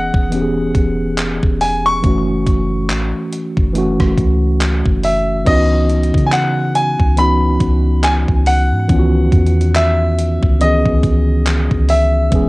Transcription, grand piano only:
Already playing: F#5
1.61 G#5
1.86 C#6
5.05 E5
5.47 D#5
6.26 G#5
6.33 F#5
6.75 G#5
7.18 B5
8.04 G#5
8.47 F#5
9.76 E5
10.61 D#5
11.90 E5

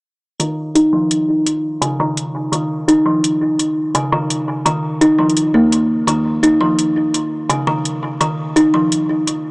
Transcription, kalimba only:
0.40 D#3
0.75 D#4
0.93 F3
1.82 C#3
2.00 D#3
2.52 D#3
2.88 D#4
3.06 F3
3.95 C#3
4.12 D#3
4.66 D#3
5.01 D#4
5.19 F3
5.54 A#3
6.07 D#3
6.43 D#4
6.61 F3
7.49 C#3
7.67 D#3
8.21 D#3
8.56 D#4
8.74 F3

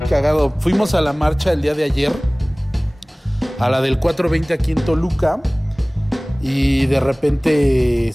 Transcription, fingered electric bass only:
0.05 G#1
0.55 G#1
0.89 B1
1.23 C#2
1.40 D#2
2.24 B1
2.41 F#1
2.57 G1
2.74 G#1
3.25 G#1
3.59 G#2
3.92 G#1
4.27 C#2
4.60 B1
4.77 G#1
5.11 G1
5.45 G#1
5.96 G#1
6.29 B1
6.62 C#2
6.80 D#2
7.63 B1
7.81 F#1
7.97 G1

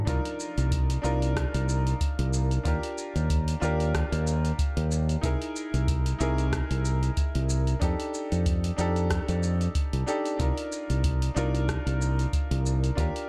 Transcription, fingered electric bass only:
0.07 C2
0.58 C2
1.04 C2
1.54 C2
2.19 C2
2.65 D#2
3.16 D#2
3.62 D#2
4.12 D#2
4.77 D#2
5.23 C2
5.74 C2
6.20 C2
6.71 C2
7.35 C2
7.82 F2
8.32 F2
8.78 F2
9.29 F2
9.93 C2
10.39 C2
10.90 C2
11.36 C2
11.86 C2
12.51 C2
12.98 D#2

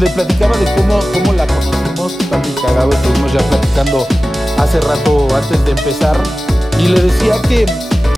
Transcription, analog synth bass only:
0.42 B1
0.77 B1
1.49 C#2
1.72 C#2
2.33 C#2
2.68 C#2
2.91 C#2
3.04 C#2
3.39 A1
3.52 C#2
3.63 A1
4.23 A1
4.58 A1
5.29 A1
5.53 A1
6.14 A1
6.49 A1
6.72 A2
7.09 B1
7.20 B1
7.44 B1
8.04 B1

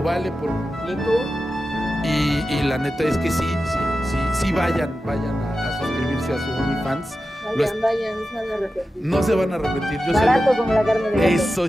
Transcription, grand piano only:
Already playing: E1 E2 C#3 E3 A3 E4
0.45 A1 A2 C#3 E3 A3 E4
0.77 B1
0.83 C2
0.90 C#2
0.95 D2 D3 F#3 A3 E4
1.71 A1 A2 D3 F#3 A3
1.76 E4
2.50 D2 D3 F#3 A3 E4
2.98 E2 D3 E3 G#3 B3
3.02 E4
3.75 B1 B2 D3 G#3 B3 E4
4.53 E2 D3 E3 G#3 B3 E4
5.02 A1 A2 C#3 E3 A3 E4
5.79 E1 E2 C#3 E3 A3
5.83 E4
6.56 A1 A2 C#3 E3 A3 E4
9.12 D2 D3 F#3 A3 F#4
9.62 A1 A2 D3 F#3 A3 F#4
10.14 D2 D3 F#3 A3 F#4
10.64 A1 A2 D3 F#3 A3 F#4
11.14 D2 D3 G3 B3 G4

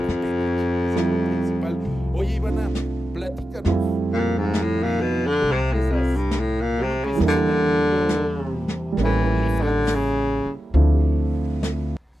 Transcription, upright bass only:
0.08 F2
1.85 C2
3.65 F2
5.42 C2
7.20 E2
8.97 A1
10.46 muted upright bass stroke
10.74 D2

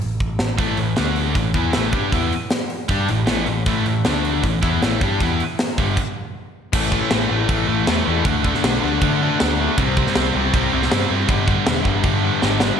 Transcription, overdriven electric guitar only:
0.59 A2 E3 A3
0.79 A2 E3
0.98 D3 A3 D4
1.36 A2 E3
1.55 E3 B3 E4
1.74 A2 E3 A3
1.94 G3 D4 G4
2.13 E3 B3 E4
2.90 G3 D4 G4
3.10 A2 E3
3.28 A2 E3 A3
3.48 A2 E3
3.66 A2 E3 A3
3.87 A2 E3
4.05 D3 A3 D4
4.44 A2 E3
4.64 E3 B3 E4
4.82 A2 E3 A3
5.03 G3 D4 G4
5.23 E3 B3 E4
5.78 G2 D3 G3
6.73 A2 E3 A3
6.92 A2 E3 A3
7.12 A2 E3 A3
7.30 A2 E3 A3
7.49 A2 E3 A3
7.68 A2 E3 A3
7.88 A2 E3 A3
8.07 A2 E3 A3
8.26 D3 A3 D4
8.45 D3 A3 D4
8.63 D3 A3 D4
8.83 D3 A3 D4
9.01 D3 A3 D4
9.21 D3 A3 D4
9.40 D3 A3 D4
9.60 D3 A3 D4
9.78 C3 G3 C4
9.97 C3 G3 C4
10.16 C3 G3 C4
10.36 C3 G3 C4
10.55 C3 G3 C4
10.73 C3 G3 C4
10.92 C3 G3 C4
11.10 C3 G3 C4
11.29 G2 D3 G3
11.48 G2 D3 G3
11.66 G2 D3 G3
11.86 G2 D3 G3
12.05 G2 D3 G3
12.24 G2 D3 G3
12.43 G2 D3 G3
12.63 G2 D3 G3

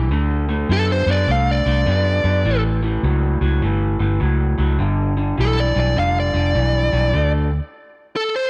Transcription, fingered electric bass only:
Already playing: B1
0.11 D2
0.69 F#2
1.06 F#2
1.28 C2
1.66 C2
1.86 F#2
2.24 F#2
2.45 A1
3.03 C#2
3.41 C#2
3.62 G1
4.00 G1
4.21 C#2
4.58 C#2
4.79 G1
5.38 B1
5.76 B1
5.96 F1
6.34 F1
6.55 B1
6.93 B1
7.14 D2

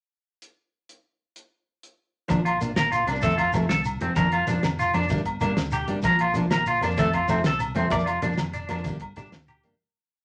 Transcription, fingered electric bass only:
2.30 A#1
2.61 A#1
2.77 A#1
3.06 C2
3.23 F1
3.54 F1
3.68 C2
3.99 F1
4.16 F1
4.46 F1
4.62 F1
4.94 F2
5.10 G1
5.41 G1
5.56 D2
5.88 G1
6.03 A#1
6.35 A#1
6.51 A#1
6.82 F2
6.97 F1
7.29 F1
7.44 C2
7.75 F1
7.91 F1
8.23 F1
8.37 F1
8.69 F2
8.85 G1
9.16 G1
9.33 D2
9.65 G1

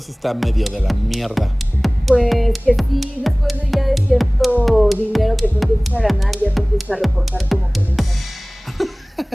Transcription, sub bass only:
0.55 G1
0.79 G1
1.02 G1
1.37 G2
1.61 D1
1.73 C2
1.97 A1
2.08 C2
2.21 G1
2.44 G1
2.68 G1
2.91 G1
3.39 F1
3.50 G1
3.62 G1
3.97 G2
4.10 C2
4.33 G1
4.57 G1
4.81 G1
5.15 G2
5.39 D1
5.51 C2
5.75 A1
5.86 C2
5.99 G1
6.22 G1
6.46 G1
6.69 G1
7.16 F1
7.28 G1
7.40 G1
7.75 G2
7.87 C2
7.99 G1

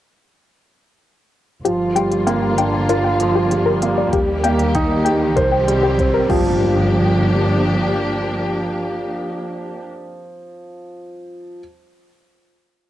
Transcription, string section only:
1.65 D3 G3 A#3 F4
4.13 D#3 G4
5.36 C4 G4
6.29 F3 A#3 D4 G4

